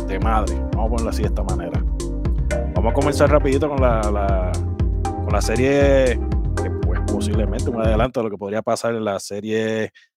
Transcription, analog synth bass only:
0, 0, Header, 1, 2, 480
1, 0, Start_track
1, 0, Tempo, 508475
1, 686, Time_signature, 4, 2, 24, 8
1, 7603, End_track
2, 0, Start_track
2, 0, Title_t, "Analog synth bass"
2, 0, Program_c, 0, 38
2, 0, Note_on_c, 0, 31, 79
2, 266, Note_off_c, 0, 31, 0
2, 328, Note_on_c, 0, 36, 94
2, 626, Note_off_c, 0, 36, 0
2, 686, Note_on_c, 0, 36, 102
2, 986, Note_off_c, 0, 36, 0
2, 1049, Note_on_c, 0, 36, 91
2, 1346, Note_off_c, 0, 36, 0
2, 1406, Note_on_c, 0, 36, 83
2, 1490, Note_off_c, 0, 36, 0
2, 1647, Note_on_c, 0, 36, 87
2, 1811, Note_off_c, 0, 36, 0
2, 1887, Note_on_c, 0, 31, 83
2, 2186, Note_off_c, 0, 31, 0
2, 2249, Note_on_c, 0, 36, 97
2, 2546, Note_off_c, 0, 36, 0
2, 2607, Note_on_c, 0, 41, 99
2, 2906, Note_off_c, 0, 41, 0
2, 2969, Note_on_c, 0, 41, 93
2, 3266, Note_off_c, 0, 41, 0
2, 3326, Note_on_c, 0, 41, 84
2, 3410, Note_off_c, 0, 41, 0
2, 3567, Note_on_c, 0, 41, 87
2, 3731, Note_off_c, 0, 41, 0
2, 3807, Note_on_c, 0, 36, 82
2, 4106, Note_off_c, 0, 36, 0
2, 4169, Note_on_c, 0, 41, 102
2, 4466, Note_off_c, 0, 41, 0
2, 4527, Note_on_c, 0, 41, 100
2, 4826, Note_off_c, 0, 41, 0
2, 4888, Note_on_c, 0, 41, 97
2, 5185, Note_off_c, 0, 41, 0
2, 5246, Note_on_c, 0, 41, 82
2, 5329, Note_off_c, 0, 41, 0
2, 5487, Note_on_c, 0, 41, 91
2, 5651, Note_off_c, 0, 41, 0
2, 5725, Note_on_c, 0, 36, 78
2, 6026, Note_off_c, 0, 36, 0
2, 6087, Note_on_c, 0, 41, 98
2, 6385, Note_off_c, 0, 41, 0
2, 6446, Note_on_c, 0, 41, 101
2, 6746, Note_off_c, 0, 41, 0
2, 6808, Note_on_c, 0, 41, 95
2, 7106, Note_off_c, 0, 41, 0
2, 7165, Note_on_c, 0, 41, 87
2, 7249, Note_off_c, 0, 41, 0
2, 7406, Note_on_c, 0, 41, 88
2, 7571, Note_off_c, 0, 41, 0
2, 7603, End_track
0, 0, End_of_file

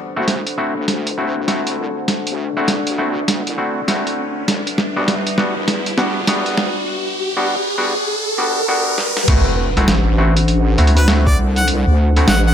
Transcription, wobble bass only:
0, 0, Header, 1, 2, 480
1, 0, Start_track
1, 0, Tempo, 600000
1, 1664, Time_signature, 4, 2, 24, 8
1, 10028, End_track
2, 0, Start_track
2, 0, Title_t, "Wobble bass"
2, 0, Program_c, 0, 39
2, 130, Note_on_c, 0, 38, 91
2, 348, Note_off_c, 0, 38, 0
2, 612, Note_on_c, 0, 38, 93
2, 689, Note_off_c, 0, 38, 0
2, 700, Note_on_c, 0, 38, 92
2, 1068, Note_off_c, 0, 38, 0
2, 1092, Note_on_c, 0, 38, 96
2, 1408, Note_off_c, 0, 38, 0
2, 1421, Note_on_c, 0, 36, 92
2, 1549, Note_off_c, 0, 36, 0
2, 1811, Note_on_c, 0, 38, 91
2, 2128, Note_off_c, 0, 38, 0
2, 2140, Note_on_c, 0, 30, 94
2, 2268, Note_off_c, 0, 30, 0
2, 2291, Note_on_c, 0, 38, 88
2, 2749, Note_off_c, 0, 38, 0
2, 2772, Note_on_c, 0, 36, 92
2, 2849, Note_off_c, 0, 36, 0
2, 3103, Note_on_c, 0, 30, 92
2, 3230, Note_off_c, 0, 30, 0
2, 3584, Note_on_c, 0, 28, 93
2, 3710, Note_off_c, 0, 28, 0
2, 3973, Note_on_c, 0, 28, 93
2, 4190, Note_off_c, 0, 28, 0
2, 4451, Note_on_c, 0, 28, 94
2, 4528, Note_off_c, 0, 28, 0
2, 4540, Note_on_c, 0, 40, 96
2, 4908, Note_off_c, 0, 40, 0
2, 4930, Note_on_c, 0, 40, 99
2, 5248, Note_off_c, 0, 40, 0
2, 5262, Note_on_c, 0, 38, 98
2, 5389, Note_off_c, 0, 38, 0
2, 7426, Note_on_c, 0, 38, 96
2, 7551, Note_off_c, 0, 38, 0
2, 7812, Note_on_c, 0, 36, 95
2, 7889, Note_off_c, 0, 36, 0
2, 7903, Note_on_c, 0, 33, 99
2, 8609, Note_off_c, 0, 33, 0
2, 8623, Note_on_c, 0, 38, 96
2, 9089, Note_off_c, 0, 38, 0
2, 9104, Note_on_c, 0, 36, 98
2, 9470, Note_off_c, 0, 36, 0
2, 9492, Note_on_c, 0, 38, 96
2, 9809, Note_off_c, 0, 38, 0
2, 9825, Note_on_c, 0, 33, 96
2, 10028, Note_off_c, 0, 33, 0
2, 10028, End_track
0, 0, End_of_file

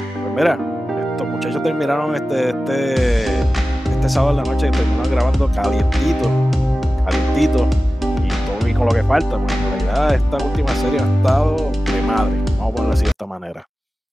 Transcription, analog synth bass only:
0, 0, Header, 1, 2, 480
1, 0, Start_track
1, 0, Key_signature, -3, "minor"
1, 0, Tempo, 594059
1, 477, Time_signature, 4, 2, 24, 8
1, 10599, End_track
2, 0, Start_track
2, 0, Title_t, "Analog synth bass"
2, 0, Program_c, 0, 38
2, 2636, Note_on_c, 0, 36, 89
2, 3043, Note_off_c, 0, 36, 0
2, 3116, Note_on_c, 0, 48, 102
2, 3522, Note_off_c, 0, 48, 0
2, 3596, Note_on_c, 0, 36, 93
2, 4003, Note_off_c, 0, 36, 0
2, 4076, Note_on_c, 0, 36, 105
2, 4483, Note_off_c, 0, 36, 0
2, 4557, Note_on_c, 0, 36, 94
2, 4963, Note_off_c, 0, 36, 0
2, 5037, Note_on_c, 0, 48, 97
2, 5443, Note_off_c, 0, 48, 0
2, 5517, Note_on_c, 0, 36, 94
2, 5923, Note_off_c, 0, 36, 0
2, 5997, Note_on_c, 0, 36, 105
2, 6403, Note_off_c, 0, 36, 0
2, 6477, Note_on_c, 0, 31, 94
2, 6883, Note_off_c, 0, 31, 0
2, 6956, Note_on_c, 0, 43, 103
2, 7363, Note_off_c, 0, 43, 0
2, 7436, Note_on_c, 0, 31, 98
2, 7843, Note_off_c, 0, 31, 0
2, 7916, Note_on_c, 0, 31, 110
2, 8323, Note_off_c, 0, 31, 0
2, 8396, Note_on_c, 0, 31, 93
2, 8803, Note_off_c, 0, 31, 0
2, 8877, Note_on_c, 0, 43, 104
2, 9283, Note_off_c, 0, 43, 0
2, 9357, Note_on_c, 0, 31, 93
2, 9763, Note_off_c, 0, 31, 0
2, 9837, Note_on_c, 0, 31, 107
2, 10243, Note_off_c, 0, 31, 0
2, 10317, Note_on_c, 0, 36, 94
2, 10599, Note_off_c, 0, 36, 0
2, 10599, End_track
0, 0, End_of_file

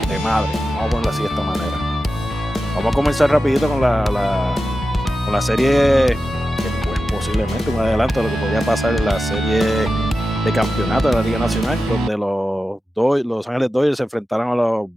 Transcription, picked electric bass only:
0, 0, Header, 1, 2, 480
1, 0, Start_track
1, 0, Tempo, 504202
1, 35, Time_signature, 4, 2, 24, 8
1, 11510, End_track
2, 0, Start_track
2, 0, Title_t, "Picked electric bass"
2, 0, Program_c, 0, 34
2, 34, Note_on_c, 0, 38, 83
2, 221, Note_off_c, 0, 38, 0
2, 283, Note_on_c, 0, 38, 74
2, 466, Note_off_c, 0, 38, 0
2, 519, Note_on_c, 0, 38, 66
2, 703, Note_off_c, 0, 38, 0
2, 765, Note_on_c, 0, 38, 66
2, 946, Note_off_c, 0, 38, 0
2, 993, Note_on_c, 0, 38, 76
2, 1179, Note_off_c, 0, 38, 0
2, 1246, Note_on_c, 0, 38, 69
2, 1427, Note_off_c, 0, 38, 0
2, 1479, Note_on_c, 0, 38, 69
2, 1662, Note_off_c, 0, 38, 0
2, 1719, Note_on_c, 0, 38, 83
2, 1902, Note_off_c, 0, 38, 0
2, 1952, Note_on_c, 0, 33, 79
2, 2138, Note_off_c, 0, 33, 0
2, 2199, Note_on_c, 0, 33, 73
2, 2382, Note_off_c, 0, 33, 0
2, 2437, Note_on_c, 0, 33, 73
2, 2621, Note_off_c, 0, 33, 0
2, 2674, Note_on_c, 0, 33, 79
2, 2859, Note_off_c, 0, 33, 0
2, 2909, Note_on_c, 0, 33, 83
2, 3096, Note_off_c, 0, 33, 0
2, 3144, Note_on_c, 0, 33, 68
2, 3334, Note_off_c, 0, 33, 0
2, 3383, Note_on_c, 0, 33, 69
2, 3573, Note_off_c, 0, 33, 0
2, 3625, Note_on_c, 0, 35, 81
2, 3814, Note_off_c, 0, 35, 0
2, 3869, Note_on_c, 0, 35, 81
2, 4056, Note_off_c, 0, 35, 0
2, 4106, Note_on_c, 0, 35, 77
2, 4295, Note_off_c, 0, 35, 0
2, 4350, Note_on_c, 0, 35, 70
2, 4537, Note_off_c, 0, 35, 0
2, 4588, Note_on_c, 0, 35, 77
2, 4776, Note_off_c, 0, 35, 0
2, 4831, Note_on_c, 0, 35, 80
2, 5018, Note_off_c, 0, 35, 0
2, 5066, Note_on_c, 0, 35, 73
2, 5255, Note_off_c, 0, 35, 0
2, 5305, Note_on_c, 0, 35, 75
2, 5494, Note_off_c, 0, 35, 0
2, 5547, Note_on_c, 0, 28, 87
2, 5735, Note_off_c, 0, 28, 0
2, 5791, Note_on_c, 0, 28, 86
2, 5978, Note_off_c, 0, 28, 0
2, 6025, Note_on_c, 0, 28, 73
2, 6214, Note_off_c, 0, 28, 0
2, 6270, Note_on_c, 0, 28, 67
2, 6458, Note_off_c, 0, 28, 0
2, 6508, Note_on_c, 0, 28, 75
2, 6696, Note_off_c, 0, 28, 0
2, 6748, Note_on_c, 0, 28, 76
2, 6936, Note_off_c, 0, 28, 0
2, 6991, Note_on_c, 0, 28, 73
2, 7178, Note_off_c, 0, 28, 0
2, 7231, Note_on_c, 0, 28, 73
2, 7418, Note_off_c, 0, 28, 0
2, 7470, Note_on_c, 0, 28, 83
2, 7657, Note_off_c, 0, 28, 0
2, 7709, Note_on_c, 0, 38, 91
2, 7897, Note_off_c, 0, 38, 0
2, 7956, Note_on_c, 0, 38, 69
2, 8141, Note_off_c, 0, 38, 0
2, 8195, Note_on_c, 0, 38, 73
2, 8381, Note_off_c, 0, 38, 0
2, 8434, Note_on_c, 0, 38, 81
2, 8620, Note_off_c, 0, 38, 0
2, 8666, Note_on_c, 0, 38, 74
2, 8855, Note_off_c, 0, 38, 0
2, 8913, Note_on_c, 0, 38, 71
2, 9099, Note_off_c, 0, 38, 0
2, 9154, Note_on_c, 0, 38, 74
2, 9340, Note_off_c, 0, 38, 0
2, 9386, Note_on_c, 0, 32, 81
2, 9575, Note_off_c, 0, 32, 0
2, 9628, Note_on_c, 0, 33, 79
2, 9817, Note_off_c, 0, 33, 0
2, 9858, Note_on_c, 0, 33, 75
2, 10051, Note_off_c, 0, 33, 0
2, 10101, Note_on_c, 0, 33, 79
2, 10292, Note_off_c, 0, 33, 0
2, 10340, Note_on_c, 0, 33, 79
2, 10532, Note_off_c, 0, 33, 0
2, 10591, Note_on_c, 0, 33, 81
2, 10779, Note_off_c, 0, 33, 0
2, 10833, Note_on_c, 0, 33, 66
2, 11020, Note_off_c, 0, 33, 0
2, 11079, Note_on_c, 0, 33, 75
2, 11263, Note_off_c, 0, 33, 0
2, 11312, Note_on_c, 0, 35, 85
2, 11499, Note_off_c, 0, 35, 0
2, 11510, End_track
0, 0, End_of_file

